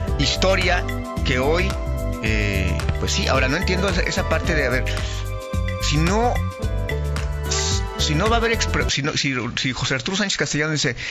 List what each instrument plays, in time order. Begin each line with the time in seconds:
Already playing: analog synth pad E5
0.04 hollow-body jazz guitar G3 B3, kick, shaker
0.08 fretless electric bass C2, analog synth pad B3 C6, hollow-body jazz guitar D4 E4, nylon-string guitar G4, closed hi-hat
0.22 claves, shaker
0.35 fretless electric bass G1, shaker
0.49 closed hi-hat, shaker
0.62 nylon-string guitar G4, kick, clap, closed hi-hat, shaker
0.77 shaker
0.89 claves, shaker
1.04 closed hi-hat, shaker
1.16 fretless electric bass E2, nylon-string guitar E4, kick, closed hi-hat, shaker
1.31 shaker
1.40 fretless electric bass G1, hollow-body jazz guitar G3 B3, shaker
1.45 hollow-body jazz guitar D4 E4
1.58 fretless electric bass C2, closed hi-hat, claves, shaker
1.71 kick, clap, closed hi-hat, shaker
1.86 fretless electric bass C2, shaker
1.98 fretless electric bass G1, shaker
2.12 closed hi-hat, shaker
2.22 fretless electric bass G1, hollow-body jazz guitar A3 B3, kick, closed hi-hat, claves, shaker
2.26 hollow-body jazz guitar D4 E4, analog synth pad A4 B5
2.40 shaker
2.54 fretless electric bass D2, shaker
2.67 closed hi-hat, shaker
2.80 nylon-string guitar G4, kick, clap, closed hi-hat, shaker
2.95 claves, shaker
3.07 shaker
3.22 closed hi-hat, shaker
3.34 fretless electric bass G2, nylon-string guitar A4, kick, closed hi-hat, shaker
3.49 shaker
3.59 fretless electric bass D2, hollow-body jazz guitar A3 B3, claves, shaker
3.64 hollow-body jazz guitar D4 E4
3.76 nylon-string guitar B4, closed hi-hat, shaker
3.89 fretless electric bass G1, kick, clap, closed hi-hat, shaker
4.03 shaker
4.17 fretless electric bass E1, nylon-string guitar D5, shaker
4.31 closed hi-hat, claves, shaker
4.40 fretless electric bass C2, hollow-body jazz guitar C4, kick
4.44 hollow-body jazz guitar D#4 G4, analog synth pad C5 D6, nylon-string guitar D#5, closed hi-hat, shaker
4.59 shaker
4.71 fretless electric bass G1, shaker
4.86 closed hi-hat, shaker
4.98 kick, clap, closed hi-hat, claves, shaker
5.14 shaker
5.25 shaker
5.40 closed hi-hat, shaker
5.53 fretless electric bass F#2, kick, closed hi-hat, shaker
5.68 closed hi-hat, claves, shaker
5.80 fretless electric bass G1, shaker
5.95 fretless electric bass C2, closed hi-hat, shaker
6.07 kick, clap, closed hi-hat, shaker
6.22 fretless electric bass G1, closed hi-hat, shaker
6.35 fretless electric bass F#2, claves, shaker
6.50 closed hi-hat, shaker
6.59 fretless electric bass G1, hollow-body jazz guitar A3 B3, analog synth pad A4 E5 B5, synth texture F#6, kick, closed hi-hat, shaker
6.64 hollow-body jazz guitar D4 E4, nylon-string guitar B4
6.78 shaker
6.89 fretless electric bass D2, nylon-string guitar A4, claves, shaker
7.04 closed hi-hat, shaker
7.17 kick, clap, closed hi-hat, shaker
7.32 shaker
7.44 nylon-string guitar G4, shaker
7.59 closed hi-hat, claves, shaker
7.71 fretless electric bass G2, kick, closed hi-hat, shaker
7.86 shaker
7.95 fretless electric bass D2, hollow-body jazz guitar A3 B3
7.99 hollow-body jazz guitar D4 E4, nylon-string guitar B4, shaker
8.13 closed hi-hat, shaker
8.26 fretless electric bass G1, nylon-string guitar A4, kick, clap, closed hi-hat, claves, shaker
8.41 shaker
8.53 fretless electric bass E1, shaker
8.68 closed hi-hat, high bongo, shaker
8.76 hollow-body jazz guitar G3 B3, closed hi-hat
8.80 fretless electric bass C2, analog synth pad B3 C6, hollow-body jazz guitar D4 E4, nylon-string guitar G4, kick, shaker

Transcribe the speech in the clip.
historia que hoy eh, pues sí, ahora no entiendo esa, parte de a ver si no si no va a haber si, no- si, si José Arturo Sánchez Castellano dice